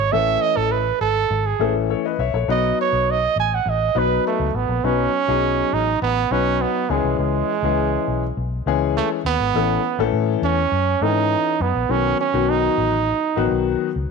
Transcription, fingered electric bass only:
0.13 0.35 A1 loud
0.57 0.90 A1 medium
1.01 1.23 G#1 medium
1.30 1.53 G#1 loud
1.59 1.93 A1 loud
2.19 2.30 B1 medium
2.34 2.45 A#1 loud
2.48 2.71 B1 loud
2.93 3.26 B1 medium
3.36 3.59 A1 medium
3.66 3.88 A1 loud
3.95 4.18 B1 medium
4.39 4.51 C#2 medium
4.54 4.65 A1 medium
4.69 4.80 A#1 loud
4.84 5.06 B1 loud
5.28 5.61 B1 medium
5.73 5.95 A1 medium
6.02 6.24 A1 medium
6.31 6.64 B1 medium
6.89 7.01 C#2 medium
7.04 7.15 C2 medium
7.19 7.41 C#2 loud
7.62 7.96 C#2 medium
8.08 8.30 B1 medium
8.37 8.59 B1 medium
8.66 8.99 C#2 medium
9.25 9.36 D#2 medium
9.40 9.51 G#1 medium
9.54 9.77 A1 loud
9.99 10.10 A1 medium
10.13 10.35 A2 medium
10.42 10.65 E2 medium
10.72 10.94 F#2 medium
11.01 11.35 G#2 medium
11.60 11.71 F#2 medium
11.75 11.86 A#1 medium
11.89 12.12 B1 loud
12.34 12.67 B1 medium
12.78 13.11 A1 medium
13.37 13.48 A1 medium
13.51 13.74 B1 medium
13.96 14.07 C#2 medium

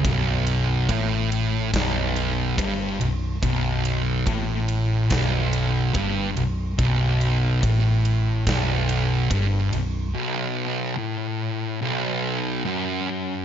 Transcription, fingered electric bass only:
0.05 0.85 B0 loud
0.90 1.70 A1 loud
1.74 2.54 B0 medium
2.59 2.98 G1 medium
3.01 3.40 B0 medium
3.43 4.23 B0 medium
4.27 5.07 A1 loud
5.11 5.91 B0 medium
5.95 6.34 G1 medium
6.38 6.77 B0 medium
6.79 7.59 B0 loud
7.63 8.43 A1 medium
8.47 9.27 B0 loud
9.31 9.70 G1 medium
9.73 10.12 B0 medium

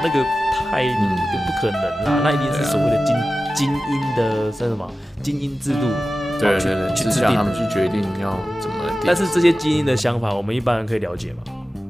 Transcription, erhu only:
0.00 0.66 A5 loud
0.66 1.21 A5 loud
1.19 1.75 G5 loud
1.74 2.09 E5 medium
2.08 2.61 D5 medium
2.62 3.16 E5 loud
3.14 3.51 G5 loud
3.50 3.61 A5 medium
3.60 3.70 C6 medium
3.69 3.77 A5 medium
3.75 3.86 C6 medium
3.84 3.94 A5 medium
3.92 4.03 C6 medium
4.01 4.25 A5 medium
5.72 6.45 D5 medium
6.44 7.15 E5 medium
7.16 7.88 E5 medium
7.86 9.99 A4 medium

